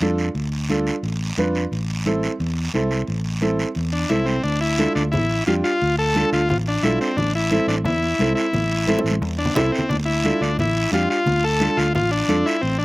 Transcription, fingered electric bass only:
0.01 0.28 F2 medium
0.35 0.89 D2 medium
1.03 1.31 A1 loud
1.38 1.65 F2 medium
1.72 2.26 A1 medium
2.40 2.67 E2 loud
2.74 3.02 C2 medium
3.08 3.63 A1 medium
3.76 4.04 E2 loud
4.11 4.38 C2 medium
4.44 4.85 D2 medium
4.96 5.15 D2 medium
5.13 5.40 A1 loud
5.47 5.61 F2 medium
5.82 6.22 D2 loud
6.32 6.51 D2 medium
6.50 6.77 A1 medium
6.83 6.97 B1 medium
7.17 7.58 A1 medium
7.67 7.84 A1 medium
7.84 8.12 E2 medium
8.19 8.33 C2 medium
8.53 8.94 A1 loud
9.04 9.22 A1 loud
9.22 9.49 E2 loud
9.56 9.69 C2 medium
9.90 10.31 D2 medium
10.41 10.59 D2 medium
10.58 10.85 A1 loud
10.92 11.06 F2 medium
11.26 11.67 D2 medium
11.77 11.96 D2 medium
11.94 12.22 A1 medium
12.28 12.42 F2 medium
12.63 12.85 A1 medium

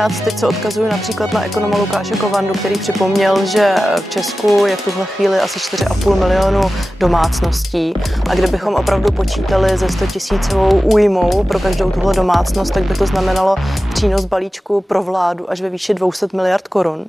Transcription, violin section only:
0.10 0.19 G#4 medium
0.20 0.28 D#5 medium
0.30 0.39 G#4 medium
0.40 0.49 G#4 medium
0.50 0.58 D#5 medium
0.61 0.70 G#4 medium
0.71 0.80 G#4 medium
0.81 0.90 G#4 medium
0.91 0.99 F#5 medium
1.01 1.11 F#4 medium
1.12 1.21 F#4 medium
1.22 1.30 F#5 medium
1.32 1.41 F#4 medium
1.42 1.51 F#4 medium
1.52 1.60 F#5 medium
1.63 1.72 F#4 medium
1.73 1.82 F#4 medium
1.83 1.91 F#5 medium
1.93 2.02 F#4 medium
2.03 2.13 F#4 medium
2.14 2.22 G#5 medium
2.24 2.33 F#4 medium
2.34 2.43 F#4 medium
2.44 2.53 F#4 medium
2.54 2.62 F#5 loud
2.65 2.74 G#4 medium
2.75 2.84 G#4 medium
2.85 2.93 F#5 medium
2.95 3.04 G#4 medium
3.05 3.15 G#4 medium
3.16 3.24 F#5 medium
3.26 3.35 G#4 medium
3.36 3.45 G#4 medium
3.46 3.54 F#5 medium
3.56 3.65 G#4 medium
3.67 3.76 G#4 medium
3.77 3.85 G#5 medium
3.87 3.96 G#4 medium
3.97 4.06 G#4 medium
4.07 4.17 G#4 medium
4.18 4.26 G#5 loud
4.28 4.37 C#5 medium
4.38 4.47 C#5 medium
4.48 4.56 G#5 medium
4.58 4.68 C#5 medium
4.69 4.78 C#5 medium
4.79 4.87 F#5 loud
4.89 4.98 C#5 medium

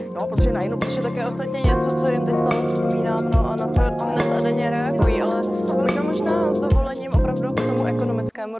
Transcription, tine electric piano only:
0.35 1.47 C#3 medium
0.35 1.48 G#3 medium
0.35 1.49 D#4 medium
0.39 1.49 F4 medium
0.39 1.50 C5 medium
1.64 2.20 D#3 loud
1.64 2.21 A#3 loud
1.64 2.21 F4 loud
1.64 2.22 F#4 loud
1.69 2.23 C5 loud
2.29 2.83 D#3 medium
2.29 2.83 A#3 medium
2.29 2.84 F4 medium
2.33 2.85 F#4 medium
2.33 2.85 D#5 medium
3.59 3.76 C5 medium
3.59 3.76 F#5 medium
3.77 3.99 D#5 medium
3.77 3.99 G#5 medium
4.00 4.40 F5 medium
4.00 4.40 A#5 medium
4.16 4.91 D#3 medium
4.16 4.92 A#3 medium
4.16 4.92 F4 medium
4.16 4.93 G4 medium
4.21 4.94 C#5 loud
4.99 6.12 G#3 loud
4.99 6.13 D#4 loud
4.99 6.13 F4 loud
4.99 6.14 F#4 loud
5.03 6.14 A#4 medium
5.03 6.15 C5 loud
6.26 6.70 G#3 medium
6.26 6.70 D#4 medium
6.26 6.71 F4 medium
6.26 6.71 F#4 medium
6.30 6.72 A#4 medium
6.30 6.72 C5 medium
7.13 7.56 C#3 medium
7.13 7.56 G#3 medium
7.13 7.57 D#4 medium
7.13 7.58 F4 medium
7.19 7.58 C5 medium
7.55 8.29 A#2 medium
7.55 8.29 A#3 medium
7.55 8.29 D4 medium
7.59 8.29 G#4 medium
7.59 8.29 C5 medium

